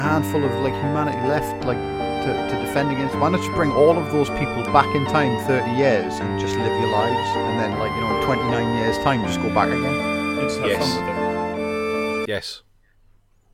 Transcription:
<<
  \new Staff \with { instrumentName = "Violin" } { \time 4/4 \key g \minor \tempo 4 = 78 bes''4 a''4 g''4. bes''8 | c'''4 d'''4 c'''8 bes''8 a''8 g''16 a''16 | bes''2 c'''4 bes''4 | d'''2 a''4 d'''4 | }
  \new Staff \with { instrumentName = "Cello" } { \time 4/4 \key g \minor r2 g'4 bes'8 bes'8 | a'8 g'8 fis'8 bes'8 a'4 fis'4 | g'4 bes'8 f'8 g'8 a'8 bes'8 d'8~ | d'2 f'4 a'4 | }
  \new Staff \with { instrumentName = "Grand piano" } { \time 4/4 \key g \minor g,8 <bes d' g'>8 <bes d' g'>8 <bes d' g'>8 d,8 <bes d' g'>8 <bes d' g'>8 <bes d' g'>8 | g,8 <a d' fis'>8 <a d' fis'>8 <a d' fis'>8 g,8 <a d' fis'>8 <a d' fis'>8 <a d' fis'>8 | g,8 <bes d' g'>8 <bes d' g'>8 <bes d' g'>8 d,8 <bes d' g'>8 <bes d' g'>8 <bes d' g'>8 | f,8 <a d' a'>8 <a d' a'>8 <a d' a'>8 f,8 <a d' a'>8 <a d' a'>8 <a d' a'>8 | }
>>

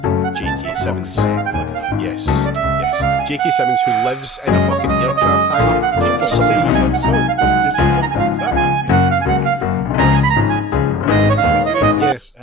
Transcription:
<<
  \new Staff \with { instrumentName = "Bandoneon" } { \time 3/4 \key fis \minor \tempo 4 = 163 r8 fis''16 gis''16 a''8 e''16 fis''8 r8. | r8 eis''16 g''16 gis''8 eis''16 g''8 r8. | r8 d''16 e''8. fis''16 d''16 eis''8 gis''8 | fis''2 r4 |
\key fis \major dis''8 cis''16 eis''16 dis''8 cis''16 dis''4 eis''16~ | eis''8 fis''16 eis''16 d''8 eis''16 dis''16 eis''8. r16 | gis''8 fis''16 ais''16 gis''8 eis''16 fis''4 gis''16~ | gis''8 ais''16 gis''16 eis''8 gis''16 fis''16 gis''8. r16 |
fis''8 eis''16 gis''16 fis''8 eis''8 r4 | ais''8 gis''16 b''16 ais''8 gis''8 r4 | dis''8 cis''16 eis''8. dis''16 cis''16 dis''8 fis''8 | }
  \new Staff \with { instrumentName = "Grand piano" } { \clef bass \time 3/4 \key fis \minor <fis, fis a cis' a'>8 r8 <cis, cis>8 r8 <fis, fis>8 r8 | <gis,, gis, dis gis bis gis'>8 r8 <dis,, dis,>8 r8 <gis,, gis,>8 r8 | <cis, cis fis a cis' a'>8 r8 <cis, cis>8 r8 <cis, cis>8 r8 | r2. |
\key fis \major <fis, fis gis cis' gis'>8 r8 <cis, cis fis gis cis' gis'>8 r8 <fis, fis gis cis' gis'>8 r8 | <ais,, ais, d eis ais eis'>8 r8 <eis,, eis, d eis ais eis'>8 r8 <ais,, ais, d eis ais eis'>8 r32 a,,32 ais,,32 b,,32 | <bis,, bis, fis gis dis'>8 r8 <bis,, bis, fis gis dis'>8 r8 <bis,, bis, fis gis dis'>8 r8 | <cis, cis eis gis eis'>8 r8 <gis,, gis, cis eis gis eis'>8 r8 <cis, cis eis gis eis'>8 r8 |
<fis, cis fis ais fis'>8 r8 <cis, cis fis ais fis'>8 r8 <fis, cis fis ais fis'>8 r32 ais,,32 b,,32 bis,,32 | <cis, cis eis gis cis' gis'>8 r8 <gis,, gis, eis gis cis' gis'>8 r8 <cis, cis eis gis cis' gis'>8 r32 eis,,32 fis,,32 g,,32 | <gis,, gis, dis gis b gis'>8 r8 <dis,, dis, dis gis b gis'>8 r8 <gis,, gis, dis gis b gis'>8 r8 | }
  \new Staff \with { instrumentName = "Double bass" } { \clef bass \time 3/4 \key fis \minor fis,,8 r8 cis,8 r8 fis,,8 r8 | gis,,8 r8 dis,8 r8 gis,,8 r8 | cis,8 r8 cis,8 r8 cis,8 r8 | r2. |
\key fis \major fis,,8 r8 cis,8 r8 fis,,8 r8 | ais,,8 r8 eis,,8 r8 ais,,8 ais,,8 | bis,,8 r8 bis,,8 r8 bis,,8 r8 | cis,8 r8 gis,,8 r8 cis,8 r8 |
fis,,8 r8 cis,8 r8 fis,,8 b,,8 | cis,8 r8 gis,,8 r8 cis,8 fis,,8 | gis,,8 r8 dis,8 r8 gis,,8 r8 | }
>>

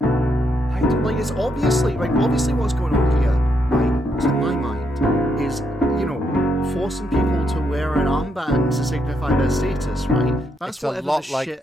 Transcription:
<<
  \new Staff \with { instrumentName = "Upright piano" } { \clef bass \time 4/4 \key b \minor \tempo 4 = 113 <b,, b, d a b fis'>4. <fis,, fis, d a b fis'>4. <b,, b, d a b fis'>8 r32 gis,,32 a,,32 ais,,32 | <b,, b, d a b g'>4. <b,, b, d a b g'>4. <b,, b, d a b g'>8 r32 ais,,32 b,,32 c,32 | <cis, cis gis b eis'>4. <gis,, gis, cis gis b eis'>4. <cis, cis gis b eis'>8 r32 dis,32 e,32 eis,32 | <fis, cis fis ais fis'>4. <cis, cis fis ais fis'>4. <fis, cis fis ais fis'>8 r8 |
<b,, b, d b cis' fis'>4. <fis,, fis, d b cis' fis'>4. <b,, b, d b cis' fis'>8 r8 | }
  \new Staff \with { instrumentName = "Upright bass" } { \clef bass \time 4/4 \key b \minor b,,4~ b,,16. r32 fis,,4~ fis,,16. r32 b,,16. r16 gis,,32 a,,32 ais,,32 | b,,4~ b,,16. r32 b,,4~ b,,16. r32 b,,16. r16 ais,,32 b,,32 c,32 | cis,4~ cis,16. r32 gis,,4~ gis,,16. r32 cis,16. r8 r32 | fis,,4~ fis,,16. r32 cis,4~ cis,16. r32 fis,,16. r8 r32 |
b,,4~ b,,16. r32 fis,,4~ fis,,16. r32 b,,16. r8 r32 | }
>>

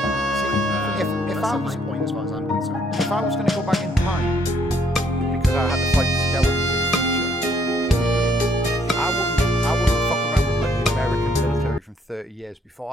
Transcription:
<<
  \new Staff \with { instrumentName = "Violin" } { \time 4/4 \key f \minor \tempo 4 = 61 des''4. r2 r8 | r4. c''16 ees''8. f''4 ees''8 | d''8. ees''16 f''8 d''4~ d''16 c''16 bes'8. r16 | }
  \new Staff \with { instrumentName = "Grand piano" } { \time 4/4 \key f \minor << { r2 r8 bes''16 aes''16 f''16 ees''8. | r1 | r1 | } \\ { des,8 aes,8 ees8 des8 ees8 aes,8 des4 | f8 aes'8 c'8 aes'8 c'8 aes'8 c'8 aes'8 | bes8 aes'8 f'8 aes'8 f'8 aes'8 f'8 aes'8 | } >> }
  \new Staff \with { instrumentName = "Nylon-string guitar" } { \time 4/4 \key f \minor r1 | f16 f'16 c'16 f'16 c'16 f'16 c'16 f'16 f16 f'16 c'16 f'16 c'16 f'16 c'16 f'16 | bes,16 f'16 d'16 f'16 d'16 f'16 d'16 f'16 bes,16 f'16 d'16 f'16 d'16 f'16 d'16 f'16 | }
  \new Staff \with { instrumentName = "Fingered electric bass" } { \clef bass \time 4/4 \key f \minor r1 | f,,8. f,,8. f,,8 f,,2 | bes,,4. bes,,8. r16 g,,8 aes,,8 d,8 | }
  \new DrumStaff \with { instrumentName = "Drums" } \drummode { \time 4/4 r4 r4 r4 sn8 sn16 sn16 | <cymc bd>8 hh16 hh16 <hh ss>8 <hh bd>8 <hh bd>8 <hh bd>8 <hh ss>8 hh8 | <hh bd>8 hh16 hh16 <hh ss>8 <hh bd>16 hh16 <hh bd>8 <hh bd>8 <hh ss>8 hh8 | }
>>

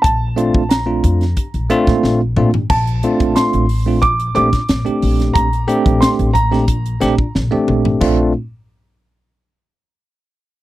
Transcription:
<<
  \new Staff \with { instrumentName = "Grand piano" } { \time 4/4 \key bes \major \tempo 4 = 90 a''4 bes''2 r4 | a''4 c'''4 d'''8 d'''4. | bes''4 c'''8 bes''4. r4 | r1 | }
  \new Staff \with { instrumentName = "Tine electric piano" } { \time 4/4 \key bes \major r8 <a c' d' f'>16 r8 <a c' d' f'>8 r16 <d' g'>16 r16 <a c' d' f'>8. r16 <a c' d' f'>16 r16 | r8 <a c' d' f'>4 r16 <a c' d' f'>16 r8 <a c' d' g'>16 r8 <a c' d' g'>8.~ | <a c' d' g'>16 r16 <a c' d' g'>4 r16 <a c' d' g'>16 r8 <a c' d' g'>16 d'16 r16 <a c' d' g'>8. | <a c' d' f'>8 r2. r8 | }
  \new Staff \with { instrumentName = "Upright bass" } { \clef bass \time 4/4 \key bes \major bes,,8. bes,,8. f,8 r16 bes,,16 r16 bes,16 bes,,8 bes,16 r16 | bes,,8 r16 bes,,16 r16 a,,8 bes,,8. bes,,16 r16 bes,,16 r16 bes,,8 | bes,,8 r16 bes,,16 r16 a,,8 bes,,8. bes,,16 r16 bes,,16 r16 bes,,8 | bes,,8 r2. r8 | }
  \new DrumStaff \with { instrumentName = "Drums" } \drummode { \time 4/4 <hh bd>8 hh16 bd16 <hh sn>8 <hh bd>16 <hh sn>16 <hh bd>16 hh16 hh16 <hh bd sn>16 sn8 toml16 tomfh16 | <cymc bd>16 hh16 hh16 <hh bd>16 <hh sn>16 hh16 hho8 <hh bd>16 hh16 hh16 <hh bd sn>16 <hh sn>16 hh16 hho16 <hh sn>16 | <hh bd>16 hh16 hh16 <hh bd>16 <hh sn>16 hh16 <hh bd>16 sn16 <hh bd>16 hh16 <hh sn>16 bd16 sn16 tommh16 toml16 tomfh16 | <cymc bd>4 r4 r4 r4 | }
>>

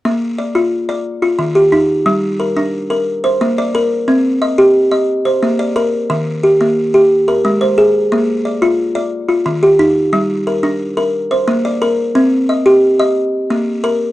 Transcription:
\new Staff \with { instrumentName = "Kalimba" } { \time 12/8 \key bes \mixolydian \tempo 4. = 119 << { r4 d''4. r4 f'4 g'4. | r4 bes'4. r4 c''4 d''4. | r4 ees''4. r4 c''4 d''4. | r4 g'4. r4 bes'4 c''4. |
r4 d''4. r4 f'4 g'4. | r4 bes'4. r4 c''4 d''4. | r4 ees''4. r2. r8 | } \\ { bes4 r8 f'4 d''8 r4 ees4 ees'4 | g4 r8 d'4 bes'8 r4 bes4 bes'4 | c'4 r8 g'4 ees''8 r4 bes4 bes'4 | ees4 r8 bes4 g'8 r4 aes4 aes'4 |
bes4 r8 f'4 d''8 r4 ees4 ees'4 | g4 r8 d'4 bes'8 r4 bes4 bes'4 | c'4 r8 g'4 ees''8 r4 bes4 bes'4 | } >> }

